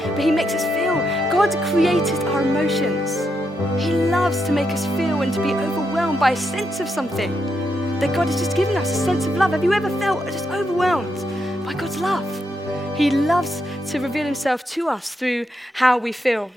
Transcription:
X:1
M:4/4
L:1/16
Q:1/4=67
K:G
V:1 name="Violin section"
[dg]16 | [eg]16 | [dg]12 [dg]4 | [dg]4 [dg]12 |]
V:2 name="Harp"
[G,,A,Ad] A, G d A g A d D, A, G d A g A d | G,, B, G, e B b B e G,, B, E e B2 B e | G,, C D d4 d D, C2 d c2 c2 | G,, B,2 d B2 B d D, B, G d B2 B d |]
V:3 name="Clarinet"
e6 d2 B6 c2 | B6- B z G2 z6 | E4 B4 A4 G3 F | F4 G8- G2 z2 |]
V:4 name="Viola section"
[DA]16 | [B,G]16 | [CG]12 [CG]4 | [G,B,]4 [B,G]12 |]
V:5 name="Grand piano"
G,,4 D,4 [A,Gd]8 | G,,4 G,4 [B,Ge]8 | G,,4 D,4 [CGd]8 | G,,4 D,4 [B,Gd]8 |]
V:6 name="Cello section" clef=bass
G,,16 | G,,16 | G,,16 | G,,16 |]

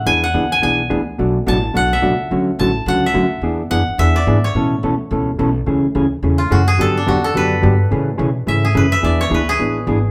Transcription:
X:1
M:4/4
L:1/8
Q:"Swing" 1/4=214
K:A
V:1 name="Koto"
g f2 g g3 z | z2 a2 f e3 | z2 a2 f e3 | z2 f2 e d2 c- |
c6 z2 | z4 z =F ^F G | A D F A B4 | z4 e G B e |
d c B G4- G |]
V:2 name="Hollow-body jazz guitar"
[E,B,DG] z [E,B,DG] z [E,B,DG] z [E,B,DG] z | [B,,F,A,DF] z [B,,F,A,DF] z [B,,F,A,DF] z [B,,F,A,DF] z | [D,F,A,CF] z [D,F,A,CF] z [D,F,A,CF] z [D,F,A,CF] z | [E,B,DG] z [E,B,DG] z [E,B,DG] z [E,B,DG] z |
[B,,E,A,CA] z [B,,E,A,CA] z [B,,E,A,CA] z [B,,E,A,CA] z | [C,E,A,CG] z [C,E,A,CG] z [C,E,A,CG] z [C,E,A,CG] z | [D,F,B,D=G] z [D,F,B,DG] z [D,F,B,DG] z [D,F,B,DG] z | [C,E,A,CG] z [C,E,A,CG] z [C,E,A,CG] z [C,E,A,CG] z |
[E,B,DG] z [E,B,DG] z [E,B,DG] z [E,B,DG] z |]
V:3 name="Upright bass" clef=bass
E,,2 C,,2 B,,,2 D,,2 | B,,,2 A,,,2 B,,,2 C,,2 | D,,2 A,,,2 C,,2 D,,2 | E,,2 F,, z E,,2 G,,2 |
A,,2 D,,2 C,,2 B,,,2 | C,, z D,,2 E,,2 F,,2 | =G,,2 E,,2 F,,2 G,,2 | A,,2 B,,2 G,,2 F,,2 |
E,,2 D,,2 A,,,2 G,,,2 |]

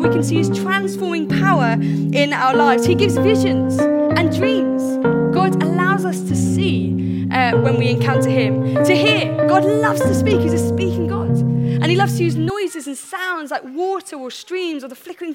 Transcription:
X:1
M:4/4
L:1/8
Q:"Swing 16ths" 1/4=96
K:Ablyd
V:1 name="Tine electric piano"
[B,B] [G,G]6 z | [B,B]2 [Cc]2 [Dd] [Ee] [Cc]2 | [B,B] [_G,_G]6 z | [B,B]2 [Cc]2 [Dd] [Ee] [Dd]2 |
[Cc] [B,B]6 z |]
V:2 name="Tine electric piano" clef=bass
[B,,A,_D] z3 [E,G,D]3 z | z [A,,F,C]3 z [A,,F,C] z2 | [E,_G,_D]3 z [A,,G,C]4 | [B,,C,=A]8 |
[G,,F,B,]4 [C,=E,B,]4 |]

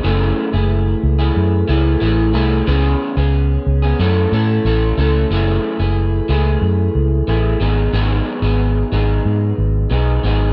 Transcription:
X:1
M:4/4
L:1/16
Q:1/4=91
K:F#dor
V:1 name="Clean electric guitar"
[F,,C,E,A,EG]3 [E,A,EG]4 [E,A,EG]3 [E,A,EG]2 [E,A,EG]2 [E,A,EG]2 | [C,E,B,CG]3 [B,CG]4 [B,CG] [F,,C,E,A,CA]2 [E,A,CA]2 [E,A,CA]2 [E,A,CA]2 | [F,,C,E,A,EG]3 [E,A,EG]3 [E,A,EG]6 [E,A,EG]2 [F,B,DG]2 | [G,,D,F,B,DG]3 [F,B,DG]3 [F,B,DG]6 [F,B,DG]2 [F,B,DG]2 |]
V:2 name="Fingered electric bass" clef=bass
F,,,2 z F,,,3 C,,2 F,,2 C,,2 A,,,2 ^B,,,2 | C,,2 z C,,3 C,,2 F,,2 A,,2 A,,,2 C,,2 | F,,,2 z F,,,3 C,,2 F,,2 C,,2 A,,,2 G,,,2 | G,,,2 z G,,,3 G,,,2 G,,2 G,,,2 B,,,2 G,,,2 |]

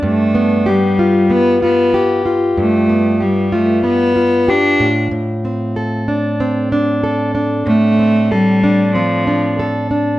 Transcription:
X:1
M:4/4
L:1/16
Q:"Swing 16ths" 1/4=94
K:Gmix
V:1 name="Steel-string acoustic guitar"
G,,2 B,2 G2 F2 B,2 F2 G2 F2 | G,,2 B,2 G2 F2 B,2 F2 G2 A,,2 | A,,2 C2 A2 D2 C2 D2 A2 D2 | A,,2 C2 A2 D2 C2 D2 A2 D2 |]
V:2 name="Cello"
A,4 G,4 B,2 B,4 z2 | A,4 G,2 A,2 B,4 D3 z | z16 | A,4 G,4 F,4 z4 |]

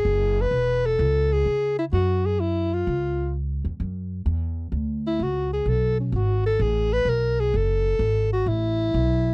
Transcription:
X:1
M:4/4
L:1/8
Q:"Swing" 1/4=128
K:F#m
V:1 name="Alto saxophone"
G B2 A2 G2 E | F G E ^E3 z2 | z4 z E F G | A C F A G B ^A G |
A3 F E4 |]
V:2 name="Upright bass" clef=bass
F,,,2 E,,,2 C,,2 C,2 | F,,4 C,,3 E,, | F,,2 E,,2 D,,2 C,,2 | B,,,2 G,,,2 A,,,2 B,,,2 |
F,,,2 G,,,2 A,,,2 B,,,2 |]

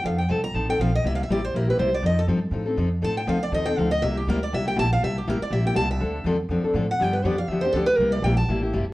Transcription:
X:1
M:4/4
L:1/8
Q:"Swing" 1/4=242
K:Cmix
V:1 name="Steel-string acoustic guitar"
f g a b a g f _e | (3e f e d c B =B c d | _e A z6 | a g f d _e g f e |
e G B d e g a f | e G B d e g a e- | e2 z4 z ^f | g =B d f e c A B |
B d g a2 z3 |]
V:2 name="Steel-string acoustic guitar"
[F,C_EA] z [F,CEA] z [F,CEA] [CEA] [F,CEA] z | [C,G,B,EG] z [C,G,B,EG] z [C,G,B,EG] [B,EG] [C,G,B,EG] z | [F,C_EA] z [F,CEA] z [F,CEA] [CEA] [F,CEA] z | [F,C_EA] z [F,CEA] z [F,CEA] [CEA] [F,CEA] z |
[C,G,B,EG] z [C,G,B,EG] z [C,G,B,EG] [B,EG] [C,G,B,EG] z | [C,G,B,EG] z [C,G,B,EG] z [C,G,B,EG] [B,EG] [C,G,B,EG] z | [D,F,CDA] z [D,F,CDA] z [D,F,CDA] [CDA] [D,F,CDA] z | [D,F,=B,DG] z [D,F,B,DG] z [D,F,B,DG] [B,DG] [D,F,B,DG] z |
[C,G,B,EG] z [C,G,B,EG] z [C,G,B,EG] [B,EG] [C,G,B,EG] z |]
V:3 name="Upright bass" clef=bass
F,,2 C,,2 A,,,2 B,,,2 | C,,2 A,,,2 B,,,2 C,,2 | F,,2 G,,2 A,,2 F,,2 | A,,2 D,,2 _E,,2 D,,2 |
C,,2 D,,2 C,,2 B,,,2 | C,,2 A,,, z B,,,2 C,,2 | D,,2 E,,2 F,, z A,,2 | G,,2 F,,2 E,,2 D,,2 |
C,,2 B,,,2 A,,,2 G,,, z |]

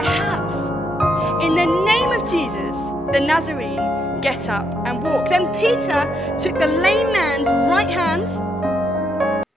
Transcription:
X:1
M:6/8
L:1/16
Q:3/8=65
K:Db
V:1 name="Grand piano"
[fd'f']6 [ec'e']4 [cc']2 | [dad']6 d4 f2- | f6 e4 d2 | d4 c2 d4 f2- |
f6 e4 d2 |]
V:2 name="Grand piano" clef=bass
A,,, A, F, D A, F, A,,, B, F, C B, F, | D,, A, F, D A, F, A,, A, F, D A, F, | F,,,2 F,,2 A,2 D2 A,2 D,2 | G,,,2 D,,2 B,2 D2 B,2 D,2 |
G,,,2 G,,2 A,2 C2 E2 A,2 |]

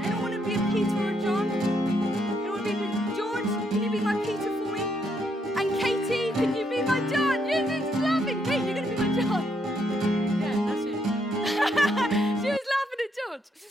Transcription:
X:1
M:4/4
L:1/16
Q:"Swing 16ths" 1/4=114
K:Fdor
V:1 name="Steel-string acoustic guitar"
[F,,C,F,A,CA] [F,A,CA]2 [F,A,CA] [F,,C,F,A,CA]2 [F,A,CA] [F,A,CA]2 [F,A,CA] [F,A,CA] [F,A,CA] [F,,C,F,A,CA]2 [F,A,CA] [F,A,CA] | [A,B,EA] [B,EA]2 [B,EA] [A,B,EA]2 [A,B,EA] [B,EA]2 [B,EA] [A,B,EA] [B,EA] [A,B,EA]2 [A,B,EA] [B,EA] | [E,B,EG] [B,EG]2 [B,EG] [E,B,EG]2 [E,B,EG] [B,EG]2 [B,EG] [E,B,EG] [B,EG] [E,B,EG]2 [E,B,EG]2 | [C,E,CDG] [CDG]2 [CDG] [C,E,CDG]2 [E,CDG] [CDG]2 [CDG] [E,CDG] [CDG] [C,E,CDG]2 [F,A,CA]2 |
[F,,C,F,A,CA] [F,A,CA]2 [F,A,CA] [F,,C,F,A,CA]2 [F,A,CA] [F,A,CA]2 [F,A,CA] [F,A,CA] [F,A,CA] [F,,C,F,A,CA]2 [F,A,CA] [F,A,CA] | [A,B,EA] [B,EA]2 [B,EA] [A,B,EA]2 [A,B,EA] [B,EA]2 [B,EA] [A,B,EA] [B,EA] [A,B,EA]2 [A,B,EA] [B,EA] |]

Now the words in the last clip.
Anyone want to be a Peter or a John? Anyone want to be a Peter? George, can you be my Peter for me? And Katie, can you be my John? You're just laughing. Kate, you're going to be my John. Yeah, that's you. she was laughing at George.